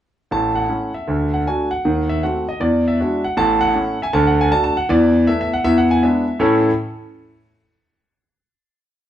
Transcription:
0.31 A1 A2 A5
0.55 F#5
0.68 A3 C#4 E4
0.94 E5
1.07 D2 D3
1.34 F#5
1.47 A3 D4 F#4 G#5
1.71 F#5
1.85 D#2 D#3
2.09 E5
2.23 A3 C4 F#4 F#5
2.49 D#5
2.60 E2 E3 D5
2.88 E5
3.00 G#3 D4 F#4
3.24 F#5
3.37 A1 A2 A5
3.61 F#5
3.75 A3 C#4 E4
4.02 E5 G#5
4.13 D2 D3 A5
4.27 F#5
4.41 G#5
4.51 A3 D4 F#4 A5
4.64 A5
4.77 F#5
4.89 E2 E3 D5
5.27 A3 B3 E4 E5
5.41 E5
5.54 F#5
5.64 E2 E3 E5
5.78 F#5
5.91 G#5
6.02 G#3 B3 D4 E5
6.40 A2 E3 C#4 E4 A4 C#5 A5

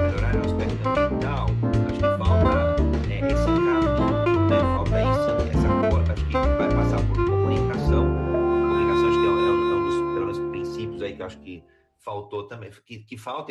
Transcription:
Already playing: F1
0.07 snare
0.15 G1, hi-hat pedal, ride
0.32 A3 C4 D#4 A4, ride
0.42 F1, ride
0.59 snare
0.68 A1, hi-hat pedal, ride
0.84 C4, ride
0.95 C2 D4, ride
1.10 A3 C4 D#4 G4
1.20 A#1, hi-hat pedal, ride
1.37 ride
1.47 A#2, ride
1.62 A3 C4 D4 F4
1.73 A2, hi-hat pedal, ride
1.88 muted upright bass stroke, ride
1.99 G2 D4, ride
2.18 F3
2.25 F2, hi-hat pedal, ride
2.30 A3
2.41 G3 A#3 D4 E4, kick, ride
2.45 C4
2.52 E2 D4, ride
2.77 D2 G3 A#3 D4 E4, hi-hat pedal, ride
2.93 snare, ride
3.04 A1, ride
3.22 C#4
3.29 A#1 D4, hi-hat pedal, ride
3.46 E4, snare
3.55 D2 F4, ride
3.73 E4
3.82 C2, hi-hat pedal, ride
3.86 D4
3.97 F3 A3 C4 E4, ride
4.08 A1 D4, ride
4.26 F4
4.34 G1 E4, hi-hat pedal, ride
4.48 F3 A3 C4 D4 E4, ride
4.59 F1 C4, ride
4.79 E3
4.86 A1, hi-hat pedal, ride
4.91 A3
5.05 C4
5.13 D2 D4
5.27 snare
5.38 D#2, snare, hi-hat pedal
5.53 G2 A3 A#3 C4 F4, kick, crash
5.65 G2 C4
5.83 A3
5.91 E2, hi-hat pedal, ride
6.06 ride
6.17 D2, ride
6.32 C4, ride
6.42 C2 D4, hi-hat pedal, ride
6.58 F3 G#3 C4 D4, muted upright bass stroke
6.69 A#1, ride
6.80 snare
6.89 snare
6.97 G#1, hi-hat pedal, ride
7.15 F4, ride
7.26 G1 G4, ride
7.43 F3 G3 A#3 C#4
7.55 A#1, hi-hat pedal, ride
7.74 D2, muted upright bass stroke, snare, ride
7.79 D3
7.84 D2 F3
7.88 G3 F4
7.94 C4
7.99 F4
8.18 G4
8.25 C5
8.34 E5
8.43 G5
8.53 C6
8.64 E6
8.75 G6

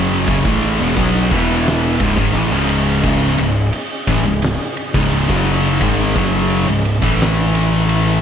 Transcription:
Already playing: F#1 F#2 C#3 F#3 C#4 G#4 D#5
0.28 F#1 F#2 C#3, kick, ride
0.45 A1 A2 E3 A3, kick
0.63 ride
0.79 E1 E2 B2
0.97 B1 B2 F#3 B3, kick, ride
1.30 E1 E2 B2 E3 E4 B4 F#5, kick, snare, crash
1.68 snare
1.99 C#1 C#2 G#2 C#4 G#4 D#5, kick, ride
2.17 G#1 G#2 D#3, kick
2.34 A1 A2 E3, ride
2.51 C#1 C#2 G#2 C#3
2.69 ride
3.04 C#1 C#2 G#2 C#3, kick, crash
3.38 C#1 C#2 G#2, ride
3.73 ride
4.07 A1 A2 E3, kick, snare, ride
4.25 C#1 C#2 G#2
4.42 snare, ride
4.77 ride
4.94 C#1 C#2 G#2 C#3, kick
5.12 ride
5.29 F#1 F#2 C#3 F#3, kick
5.47 ride
5.81 G#1 G#2 D#3 G#3, kick, ride
6.15 F#1 F#2 C#3 F#3, kick, ride
6.50 ride
6.68 C#1 C#2 G#2
6.85 ride
7.01 A1 A2 E3 A3 E4 B4, kick
7.20 snare, ride
7.55 ride
7.89 ride

